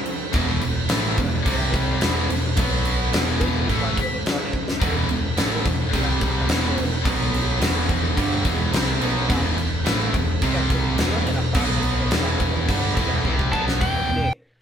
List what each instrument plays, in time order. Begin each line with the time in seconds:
0.06 crash
0.33 picked electric bass E1, distorted electric guitar E2 B2 E3, kick, crash
0.61 picked electric bass E1, distorted electric guitar E2 B2, crash
0.88 picked electric bass A1, distorted electric guitar A2 E3 A3, snare, crash
1.17 picked electric bass E1, distorted electric guitar E2 B2, kick, crash
1.45 picked electric bass C2, distorted electric guitar C3 G3 C4, kick, crash
1.74 kick, crash
2.01 picked electric bass E1, distorted electric guitar E2 B2 E3, snare, crash
2.30 picked electric bass E1, distorted electric guitar E2 B2, crash
2.57 picked electric bass B1, distorted electric guitar B2 F#3 B3, kick, crash
2.85 crash
3.13 picked electric bass E1, distorted electric guitar E2 B2 E3, snare, crash
3.41 kick, crash
3.68 picked electric bass A1, distorted electric guitar A2 E3 A3, kick, crash
3.97 kick, crash
4.26 snare, crash
4.53 kick
4.68 snare
4.80 picked electric bass E1, distorted electric guitar E2 B2 E3, kick, crash
5.09 picked electric bass E1, distorted electric guitar E2 B2, crash
5.37 picked electric bass A1, distorted electric guitar A2 E3 A3, snare, crash
5.65 picked electric bass E1, distorted electric guitar E2 B2, kick, crash
5.92 picked electric bass C2, distorted electric guitar C3 G3 C4, kick, crash
6.21 kick, crash
6.48 picked electric bass E1, distorted electric guitar E2 B2 E3, snare, crash
6.77 picked electric bass E1, distorted electric guitar E2 B2, crash
7.03 picked electric bass B1, distorted electric guitar B2 F#3 B3, kick, crash
7.34 crash
7.60 picked electric bass E1, distorted electric guitar E2 B2 E3, snare, crash
7.89 kick, crash
8.16 picked electric bass G1, distorted electric guitar G2 D3 G3, kick, crash
8.44 picked electric bass E1, distorted electric guitar E2 B2 E3, kick, crash
8.73 picked electric bass C2, distorted electric guitar C3 G3 C4, snare, crash
9.01 picked electric bass B1, distorted electric guitar B2 F#3 B3, crash
9.29 picked electric bass E1, distorted electric guitar E2 B2 E3, kick, crash
9.58 picked electric bass E1, distorted electric guitar E2 B2, crash
9.85 picked electric bass A1, distorted electric guitar A2 E3 A3, snare, crash
10.14 picked electric bass E1, distorted electric guitar E2 B2, kick, crash
10.42 picked electric bass C2, distorted electric guitar C3 G3 C4, kick, crash
10.70 kick, crash
10.98 picked electric bass E1, distorted electric guitar E2 B2 E3, snare, crash
11.27 picked electric bass E1, distorted electric guitar E2 B2, crash
11.54 picked electric bass B1, distorted electric guitar B2 F#3 B3, kick, crash
11.83 crash
12.11 picked electric bass E1, distorted electric guitar E2 B2 E3, snare, crash
12.40 kick, crash
12.68 picked electric bass G1, distorted electric guitar G2 D3 G3, kick, crash
12.97 picked electric bass E1, distorted electric guitar E2 B2 E3, kick, crash
13.25 picked electric bass C2, distorted electric guitar C3 G3 C4, kick
13.39 kick
13.52 picked electric bass B1, distorted electric guitar B2 F#3 B3, lead electric guitar A5, kick
13.68 snare
13.81 picked electric bass E1, distorted electric guitar E2 B2 E3, lead electric guitar G5, kick, open hi-hat
14.09 picked electric bass E1, distorted electric guitar E2 B2